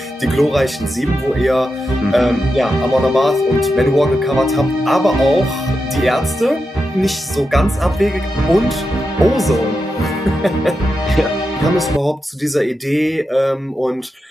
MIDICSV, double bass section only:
0, 0, Header, 1, 2, 480
1, 0, Start_track
1, 0, Key_signature, -3, "minor"
1, 0, Tempo, 540541
1, 950, Time_signature, 6, 3, 24, 8
1, 10629, End_track
2, 0, Start_track
2, 0, Title_t, "Double bass section"
2, 0, Program_c, 0, 48
2, 234, Note_on_c, 0, 39, 41
2, 305, Note_off_c, 0, 39, 0
2, 473, Note_on_c, 0, 39, 30
2, 544, Note_off_c, 0, 39, 0
2, 713, Note_on_c, 0, 39, 29
2, 784, Note_off_c, 0, 39, 0
2, 952, Note_on_c, 0, 36, 43
2, 1023, Note_off_c, 0, 36, 0
2, 1194, Note_on_c, 0, 36, 30
2, 1265, Note_off_c, 0, 36, 0
2, 1672, Note_on_c, 0, 36, 46
2, 1743, Note_off_c, 0, 36, 0
2, 1915, Note_on_c, 0, 36, 34
2, 1986, Note_off_c, 0, 36, 0
2, 2153, Note_on_c, 0, 36, 31
2, 2224, Note_off_c, 0, 36, 0
2, 2399, Note_on_c, 0, 39, 46
2, 2470, Note_off_c, 0, 39, 0
2, 2642, Note_on_c, 0, 39, 34
2, 2713, Note_off_c, 0, 39, 0
2, 3127, Note_on_c, 0, 39, 51
2, 3198, Note_off_c, 0, 39, 0
2, 3354, Note_on_c, 0, 39, 39
2, 3425, Note_off_c, 0, 39, 0
2, 3600, Note_on_c, 0, 39, 40
2, 3671, Note_off_c, 0, 39, 0
2, 3839, Note_on_c, 0, 36, 52
2, 3910, Note_off_c, 0, 36, 0
2, 4072, Note_on_c, 0, 36, 37
2, 4143, Note_off_c, 0, 36, 0
2, 4554, Note_on_c, 0, 36, 55
2, 4625, Note_off_c, 0, 36, 0
2, 4800, Note_on_c, 0, 36, 36
2, 4871, Note_off_c, 0, 36, 0
2, 5041, Note_on_c, 0, 36, 34
2, 5112, Note_off_c, 0, 36, 0
2, 5278, Note_on_c, 0, 39, 45
2, 5349, Note_off_c, 0, 39, 0
2, 5515, Note_on_c, 0, 39, 31
2, 5586, Note_off_c, 0, 39, 0
2, 5999, Note_on_c, 0, 39, 46
2, 6070, Note_off_c, 0, 39, 0
2, 6228, Note_on_c, 0, 39, 29
2, 6299, Note_off_c, 0, 39, 0
2, 6472, Note_on_c, 0, 39, 28
2, 6543, Note_off_c, 0, 39, 0
2, 6705, Note_on_c, 0, 36, 46
2, 6776, Note_off_c, 0, 36, 0
2, 6948, Note_on_c, 0, 36, 31
2, 7019, Note_off_c, 0, 36, 0
2, 7433, Note_on_c, 0, 36, 48
2, 7504, Note_off_c, 0, 36, 0
2, 7671, Note_on_c, 0, 36, 35
2, 7742, Note_off_c, 0, 36, 0
2, 7917, Note_on_c, 0, 36, 36
2, 7988, Note_off_c, 0, 36, 0
2, 8157, Note_on_c, 0, 39, 48
2, 8228, Note_off_c, 0, 39, 0
2, 8393, Note_on_c, 0, 39, 38
2, 8464, Note_off_c, 0, 39, 0
2, 8878, Note_on_c, 0, 39, 60
2, 8949, Note_off_c, 0, 39, 0
2, 9114, Note_on_c, 0, 39, 43
2, 9185, Note_off_c, 0, 39, 0
2, 9353, Note_on_c, 0, 39, 43
2, 9424, Note_off_c, 0, 39, 0
2, 9597, Note_on_c, 0, 36, 58
2, 9668, Note_off_c, 0, 36, 0
2, 9839, Note_on_c, 0, 36, 41
2, 9910, Note_off_c, 0, 36, 0
2, 10316, Note_on_c, 0, 36, 59
2, 10387, Note_off_c, 0, 36, 0
2, 10559, Note_on_c, 0, 36, 38
2, 10629, Note_off_c, 0, 36, 0
2, 10629, End_track
0, 0, End_of_file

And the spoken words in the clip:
die glorreichen Sieben, wo ihr mhm. ähm, ja, Amon Amarth und Manowar gecovert habt, aber auch die Ärzte, nicht so ganz abwegig, und Ozone. Ja. Wie kam es überhaupt zu dieser Idee ähm, und,